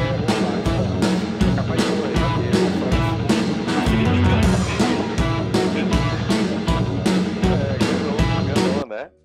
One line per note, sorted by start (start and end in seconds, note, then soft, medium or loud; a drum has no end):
0.10 muted overdriven electric guitar stroke medium
0.19 muted overdriven electric guitar stroke medium
0.28 0.37 A2 medium
0.28 0.37 A3 loud
0.28 snare loud
0.28 crash medium
0.38 0.53 F#2 medium
0.57 muted overdriven electric guitar stroke medium
0.65 0.74 E3 loud
0.65 0.75 E4 loud
0.65 kick loud
0.65 crash medium
0.75 0.84 F#2 medium
0.85 0.93 F#2 medium
0.94 1.02 F#2 medium
1.02 1.12 F#2 loud
1.02 1.13 F#3 loud
1.02 snare loud
1.02 crash medium
1.41 1.48 F#2 medium
1.41 1.50 F#3 loud
1.41 kick loud
1.41 crash medium
1.49 1.58 F#2 medium
1.59 muted overdriven electric guitar stroke medium
1.70 muted overdriven electric guitar stroke medium
1.77 1.87 B2 medium
1.77 1.87 B3 loud
1.77 snare loud
1.77 crash medium
1.87 1.96 F#2 medium
1.97 muted overdriven electric guitar stroke medium
2.05 muted overdriven electric guitar stroke medium
2.15 2.34 E3 loud
2.15 2.35 E4 loud
2.15 kick loud
2.15 crash medium
2.35 2.50 F#2 medium
2.53 2.62 F#3 medium
2.53 2.63 F#4 loud
2.53 snare loud
2.53 crash medium
2.63 2.70 F#2 medium
2.72 2.80 F#2 medium
2.82 2.92 F#2 medium
2.92 3.10 E3 loud
2.92 3.11 E4 loud
2.92 kick loud
2.92 crash medium
3.11 muted overdriven electric guitar stroke medium
3.20 muted overdriven electric guitar stroke medium
3.29 3.39 A2 medium
3.29 3.39 A3 loud
3.29 snare loud
3.29 crash medium
3.40 3.55 F#2 medium
3.60 muted overdriven electric guitar stroke medium
3.67 3.86 E2 loud
3.67 3.86 E3 loud
3.67 snare medium
3.86 4.04 A2 loud
3.86 4.05 A3 loud
3.86 kick loud
4.05 4.24 B2 loud
4.05 4.24 B3 loud
4.05 mid tom loud
4.23 4.32 F#2 medium
4.23 4.33 F#3 loud
4.23 floor tom medium
4.33 4.42 A2 loud
4.33 4.43 A3 loud
4.43 4.52 F#2 loud
4.43 4.52 F#3 loud
4.43 kick loud
4.43 crash loud
4.43 crash medium
4.53 4.62 F#2 medium
4.63 muted overdriven electric guitar stroke medium
4.72 muted overdriven electric guitar stroke medium
4.80 4.90 B2 loud
4.80 4.90 B3 loud
4.80 snare loud
4.80 crash medium
4.91 5.00 F#2 medium
5.01 muted overdriven electric guitar stroke medium
5.11 muted overdriven electric guitar stroke medium
5.18 5.37 E3 loud
5.18 5.37 E4 loud
5.18 kick loud
5.18 crash medium
5.38 5.53 F#2 medium
5.54 5.64 F#3 medium
5.54 5.64 F#4 loud
5.54 snare loud
5.54 crash medium
5.65 5.72 F#2 medium
5.73 5.81 F#2 medium
5.82 5.93 F#2 medium
5.91 6.10 E3 loud
5.91 6.10 E4 loud
5.91 kick loud
5.91 crash medium
6.11 muted overdriven electric guitar stroke medium
6.20 muted overdriven electric guitar stroke medium
6.29 6.39 A2 loud
6.29 6.39 A3 loud
6.29 snare loud
6.29 crash medium
6.38 6.54 F#2 medium
6.57 muted overdriven electric guitar stroke medium
6.67 6.77 E3 loud
6.67 6.77 E4 loud
6.67 kick loud
6.67 crash medium
6.75 6.85 F#2 medium
6.86 6.96 F#2 medium
6.97 7.04 F#2 medium
7.06 7.15 F#2 loud
7.06 7.15 F#3 loud
7.06 snare loud
7.06 crash medium
7.43 7.51 F#2 loud
7.43 7.53 F#3 loud
7.43 kick loud
7.43 crash medium
7.52 7.61 F#2 medium
7.62 muted overdriven electric guitar stroke medium
7.71 muted overdriven electric guitar stroke medium
7.80 7.90 B2 medium
7.80 7.90 B3 loud
7.80 snare loud
7.80 crash medium
7.89 7.98 F#2 medium
7.99 muted overdriven electric guitar stroke medium
8.09 muted overdriven electric guitar stroke medium
8.18 8.37 E3 loud
8.18 8.37 E4 loud
8.18 kick loud
8.18 crash medium
8.37 8.52 F#2 medium
8.56 8.65 F#3 loud
8.56 8.65 F#4 loud
8.56 snare loud
8.56 crash medium
8.65 8.73 F#2 medium
8.74 8.82 F#2 medium